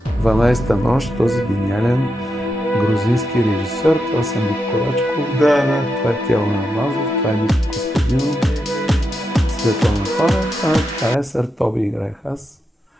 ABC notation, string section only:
X:1
M:4/4
L:1/8
Q:"Swing 16ths" 1/4=129
K:Em
V:1 name="String section"
[G,B,EB]8- | [G,B,EB]8- | [G,B,EB]8- | [G,B,EB]8 |
[G,B,EB]8- | [G,B,EB]8 |]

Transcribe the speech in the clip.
12-та нощ, този гениален грузински режисьор. Това са Митко Рачков, Да, да. това е Тело Алмазов, това е Ники Костадинов, Светла му памет, а това е Съртоби играех аз.